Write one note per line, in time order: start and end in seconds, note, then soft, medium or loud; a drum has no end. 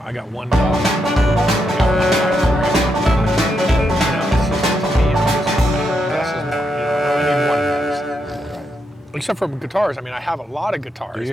0.52 0.89 D2 medium
0.52 0.72 D3 medium
0.52 0.73 F#3 medium
0.52 0.73 A3 medium
0.52 0.72 D4 loud
0.52 0.71 F#4 loud
0.52 0.64 D5 loud
0.52 0.64 F#5 loud
0.52 0.65 A5 loud
0.52 kick loud
0.52 snare soft
0.72 0.84 A3 soft
0.72 0.84 D4 medium
0.72 0.84 F#4 medium
0.72 0.80 D5 medium
0.72 0.80 F#5 medium
0.72 0.80 A5 medium
0.72 snare soft
0.79 snare soft
0.84 1.04 F#3 medium
0.84 1.05 A3 medium
0.84 1.04 D4 medium
0.84 1.02 F#4 medium
0.84 0.97 D5 medium
0.84 0.97 F#5 medium
0.84 0.97 A5 medium
0.84 snare loud
0.84 hi-hat pedal medium
1.03 1.15 A3 soft
1.03 1.16 D4 medium
1.03 1.15 D4 medium
1.03 1.16 F#4 medium
1.03 1.11 D5 medium
1.03 1.11 F#5 medium
1.03 1.11 A5 medium
1.03 muted upright bass stroke medium
1.03 snare soft
1.15 1.53 A1 medium
1.15 1.36 D3 medium
1.15 1.36 F#3 medium
1.15 1.36 A3 medium
1.15 1.36 D4 medium
1.15 1.34 F#4 medium
1.15 1.28 D5 medium
1.15 1.28 F#5 medium
1.15 1.29 B5 medium
1.15 kick loud
1.15 snare soft
1.36 1.47 A3 soft
1.36 1.47 B3 medium
1.36 1.47 D4 soft
1.36 1.48 F#4 medium
1.36 1.43 D5 medium
1.36 1.43 F#5 medium
1.36 1.44 A5 loud
1.36 snare soft
1.42 snare soft
1.47 1.68 F#3 medium
1.47 1.81 A3 medium
1.47 1.68 A3 medium
1.47 1.68 D4 medium
1.47 1.67 F#4 medium
1.47 1.60 D5 medium
1.47 1.60 F#5 medium
1.47 1.60 B5 loud
1.47 snare loud
1.47 hi-hat pedal medium
1.68 1.79 A3 soft
1.68 1.80 D4 soft
1.68 1.80 F#4 medium
1.68 1.75 D5 medium
1.68 1.75 F#5 medium
1.68 1.75 A5 medium
1.68 muted upright bass stroke medium
1.68 snare soft
1.79 2.16 D2 medium
1.79 2.00 D3 medium
1.79 2.72 F#3 loud
1.79 2.00 F#3 medium
1.79 2.00 A3 medium
1.79 1.99 D4 medium
1.79 1.98 F#4 medium
1.79 1.92 D5 loud
1.79 1.92 F#5 medium
1.79 1.92 A5 loud
1.79 kick loud
1.79 snare soft
1.99 2.11 A3 soft
1.99 2.11 D4 medium
1.99 2.11 F#4 medium
1.99 2.06 D5 medium
1.99 2.07 F#5 medium
1.99 2.07 A5 medium
1.99 snare soft
2.06 snare soft
2.11 2.31 F#3 medium
2.11 2.32 A3 medium
2.11 2.31 D4 medium
2.11 2.30 F#4 medium
2.11 2.23 D5 medium
2.11 2.23 F#5 medium
2.11 2.24 B5 medium
2.11 snare loud
2.11 hi-hat pedal medium
2.31 2.43 A3 medium
2.31 2.43 D4 medium
2.31 2.43 F#4 medium
2.31 2.38 D5 loud
2.31 2.38 F#5 medium
2.31 2.39 B5 loud
2.31 muted upright bass stroke medium
2.31 snare soft
2.38 snare soft
2.43 2.60 C#2 medium
2.43 2.63 D3 medium
2.43 2.63 F#3 medium
2.43 2.63 A3 medium
2.43 2.63 D4 medium
2.43 2.62 F#4 medium
2.43 2.55 D5 medium
2.43 2.55 F#5 medium
2.43 2.55 A5 loud
2.43 kick loud
2.43 snare soft
2.63 2.74 A3 medium
2.63 2.75 D4 medium
2.63 2.74 F#4 medium
2.63 2.70 D5 loud
2.63 2.70 F#5 loud
2.63 2.70 A5 loud
2.63 muted upright bass stroke medium
2.63 snare soft
2.69 snare soft
2.74 2.92 B1 medium
2.74 2.94 F#3 medium
2.74 2.95 A3 medium
2.74 2.95 D4 medium
2.74 2.94 F#4 medium
2.74 2.86 D5 loud
2.74 2.86 F#5 loud
2.74 2.87 B5 loud
2.74 snare loud
2.74 hi-hat pedal medium
2.94 3.06 A3 medium
2.94 3.07 D4 medium
2.94 3.06 F#4 medium
2.94 3.01 D5 loud
2.94 3.01 F#5 medium
2.94 3.02 A5 loud
2.94 snare soft
3.01 snare soft
3.05 3.42 A1 medium
3.05 3.26 A2 medium
3.05 3.26 E3 medium
3.05 3.26 G3 medium
3.05 3.26 A3 medium
3.05 3.25 C#4 loud
3.05 3.16 E4 loud
3.05 3.24 A4 medium
3.05 3.18 C#5 loud
3.05 3.18 E5 medium
3.05 3.18 A5 loud
3.05 kick loud
3.05 snare soft
3.16 3.26 A3 medium
3.25 3.39 F#3 medium
3.25 3.36 G3 soft
3.25 3.37 A3 soft
3.25 3.38 C#4 medium
3.25 3.37 A4 medium
3.25 3.33 C#5 medium
3.25 3.33 E5 medium
3.25 3.33 A5 medium
3.25 snare soft
3.32 snare soft
3.37 3.58 G3 medium
3.37 3.58 A3 medium
3.37 3.57 C#4 medium
3.37 3.47 E4 medium
3.37 3.56 A4 medium
3.37 3.49 C#5 medium
3.37 3.49 E5 medium
3.37 3.50 F#5 medium
3.37 snare loud
3.37 hi-hat pedal medium
3.48 3.57 A3 medium
3.57 3.67 F#3 loud
3.57 3.69 G3 soft
3.57 3.69 A3 medium
3.57 3.70 C#4 medium
3.57 3.69 A4 medium
3.57 3.64 C#5 medium
3.57 3.64 E5 medium
3.57 3.64 A5 medium
3.57 muted upright bass stroke medium
3.57 snare soft
3.63 snare soft
3.68 4.05 E1 loud
3.68 3.89 A2 medium
3.68 3.89 E3 medium
3.68 3.90 G3 medium
3.68 3.89 A3 medium
3.68 3.88 C#4 medium
3.68 3.78 E4 medium
3.68 3.88 A4 medium
3.68 3.81 C#5 medium
3.68 3.81 E5 medium
3.68 3.81 A5 medium
3.68 kick loud
3.68 snare soft
3.78 3.91 A3 medium
3.89 3.99 F#3 medium
3.89 3.99 G3 soft
3.89 3.99 A3 soft
3.89 4.00 C#4 medium
3.89 4.00 A4 medium
3.89 3.96 C#5 loud
3.89 3.96 E5 medium
3.89 3.96 A5 loud
3.89 snare soft
3.95 snare soft
4.00 4.31 E3 medium
4.00 4.20 G3 medium
4.00 4.21 A3 medium
4.00 4.20 C#4 medium
4.00 4.19 A4 medium
4.00 4.12 C#5 loud
4.00 4.13 E5 medium
4.00 4.13 A5 loud
4.00 snare loud
4.00 hi-hat pedal medium
4.20 4.33 G3 soft
4.20 4.32 A3 medium
4.20 4.32 C#4 medium
4.20 4.32 A4 medium
4.20 4.27 C#5 medium
4.20 4.27 E5 medium
4.20 4.28 F#5 medium
4.20 muted upright bass stroke medium
4.20 snare soft
4.26 snare soft
4.31 4.68 D2 medium
4.31 4.52 D3 medium
4.31 4.52 F#3 medium
4.31 4.53 A3 medium
4.31 4.53 F#4 medium
4.31 4.51 A4 medium
4.31 4.44 D5 loud
4.31 4.44 F#5 medium
4.31 4.44 A5 loud
4.31 kick loud
4.31 snare soft
4.51 4.63 A3 medium
4.51 4.64 F#4 medium
4.51 4.64 A4 medium
4.51 4.59 D5 medium
4.51 4.59 F#5 medium
4.51 4.59 B5 medium
4.51 snare soft
4.58 snare soft
4.63 4.83 F#3 medium
4.63 4.84 A3 medium
4.63 4.84 F#4 medium
4.63 4.82 A4 medium
4.63 4.75 D5 medium
4.63 4.75 F#5 medium
4.63 4.76 A5 medium
4.63 snare loud
4.63 hi-hat pedal medium
4.83 4.95 A3 medium
4.83 4.95 F#4 medium
4.83 4.95 A4 medium
4.83 4.90 D5 loud
4.83 4.91 F#5 medium
4.83 4.91 B5 loud
4.83 muted upright bass stroke medium
4.83 snare soft
4.90 snare soft
4.95 5.31 A1 medium
4.95 5.15 D3 medium
4.95 5.15 F#3 medium
4.95 5.15 A3 medium
4.95 5.15 F#4 loud
4.95 5.14 A4 medium
4.95 5.07 D5 medium
4.95 5.07 F#5 medium
4.95 5.07 B5 loud
4.95 kick loud
4.95 snare soft
5.14 5.26 A3 soft
5.14 5.26 F#4 medium
5.14 5.27 A4 medium
5.14 5.22 D5 loud
5.14 5.22 F#5 loud
5.14 5.22 A5 loud
5.14 snare soft
5.21 snare soft
5.26 5.46 F#3 medium
5.26 5.47 A3 medium
5.26 5.46 F#4 medium
5.26 5.45 A4 medium
5.26 5.38 D5 loud
5.26 5.38 F#5 loud
5.26 5.39 A5 loud
5.26 snare medium
5.26 hi-hat pedal medium
5.46 5.58 A3 medium
5.46 5.58 F#4 medium
5.46 5.58 A4 medium
5.46 5.53 D5 medium
5.46 5.53 F#5 medium
5.46 5.54 A5 loud
5.46 muted upright bass stroke medium
5.46 snare medium
5.56 9.58 D2 medium
5.56 9.60 D3 medium
5.56 9.61 F#3 medium
5.56 9.62 A3 medium
5.56 9.57 D5 medium
5.56 9.57 F#5 medium
5.56 kick loud
5.56 crash loud
5.60 9.63 D4 medium
5.60 9.64 F#4 medium
5.60 9.59 A5 medium
5.78 5.90 A3 medium
5.89 6.09 F#3 medium
6.09 6.42 E3 medium
6.41 6.51 D3 medium
6.52 8.87 D3 loud